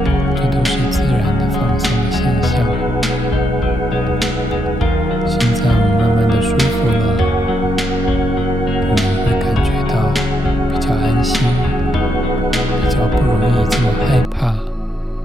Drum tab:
SD |----o-------o---|----o-------o---|----o-------o---|----o-------o---|
FT |o-----o----o--oo|o-----o-o--o--oo|o-----o----o--oo|o-----o----o--oo|
BD |o-----o---------|------o-o-------|o-----o---------|------o---------|

SD |----o-------o---|----o-------o---|
FT |o-----o----o--oo|o-----o-o--o--oo|
BD |o-----o---------|------o-o-------|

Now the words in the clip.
这都是自然的放松的现象。心脏慢慢的舒服了，我们也会感觉到比较安心，比较不容易这么害怕，